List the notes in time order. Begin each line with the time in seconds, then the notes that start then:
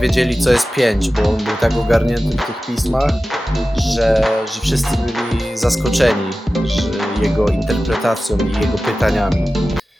Already playing: C4 B4 G5 A5
0.09 A1 E5, kick, closed hi-hat
0.24 closed hi-hat
0.32 open hi-hat
0.47 A1, snare, closed hi-hat
0.55 clap
0.78 open hi-hat
0.93 A1
1.01 closed hi-hat
1.16 E5, clap, closed hi-hat
1.24 E2, kick, open hi-hat
1.39 snare, closed hi-hat
1.47 clap
1.62 G1, kick, closed hi-hat
1.71 F4 F5, open hi-hat
1.89 A#4
1.94 G1 D5, kick, closed hi-hat
2.08 closed hi-hat
2.17 open hi-hat
2.31 G1, snare, closed hi-hat
2.40 clap
2.63 open hi-hat
2.78 G1, kick
2.86 closed hi-hat
3.00 E5, closed hi-hat
3.09 D2, kick, open hi-hat
3.24 snare, closed hi-hat
3.32 clap
3.47 G1, closed hi-hat
3.55 E5, open hi-hat
3.78 G1 F5, kick, closed hi-hat
3.93 closed hi-hat
4.01 open hi-hat
4.16 G1, snare, closed hi-hat
4.24 clap
4.47 open hi-hat
4.62 G1
4.70 closed hi-hat
4.85 F5, clap, closed hi-hat
4.93 D2, kick, open hi-hat
5.08 snare, closed hi-hat
5.17 clap
5.31 G1, kick, closed hi-hat
5.40 C5, open hi-hat
5.63 A1 C4 C5, kick, closed hi-hat
5.77 B4, closed hi-hat
5.86 A3 C4 G4 B4, open hi-hat
6.00 A1, snare, closed hi-hat
6.09 G5, clap
6.18 A5
6.32 open hi-hat
6.47 A1, kick
6.55 A3 C4 G4 C5, closed hi-hat
6.70 D5, closed hi-hat
6.78 E2 A3 C4 G4 B4, kick, open hi-hat
6.93 snare, closed hi-hat
7.01 clap
7.16 A1, closed hi-hat
7.24 D5, open hi-hat
7.47 A1 E5, kick, closed hi-hat
7.62 closed hi-hat
7.70 A3 C4 G4 B4, open hi-hat
7.85 A1, snare, closed hi-hat
7.93 clap
8.16 open hi-hat
8.31 A1
8.39 A3 C4 G4 C5, closed hi-hat
8.54 E5, clap, closed hi-hat
8.62 E2 A3 C4 G4 B4, kick, open hi-hat
8.77 snare, closed hi-hat
8.86 clap
9.00 G1, kick, closed hi-hat
9.09 F4 F5, open hi-hat
9.32 G1 A#3 D5, kick, closed hi-hat
9.46 closed hi-hat
9.55 G3 A#3 F4 A4, open hi-hat
9.70 G1, snare, closed hi-hat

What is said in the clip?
wiedzieli, co jest pięć, bo on był tak ogarnięty w tych pismach, że, że wszyscy byli zaskoczeni jego interpretacją i jego pytaniami.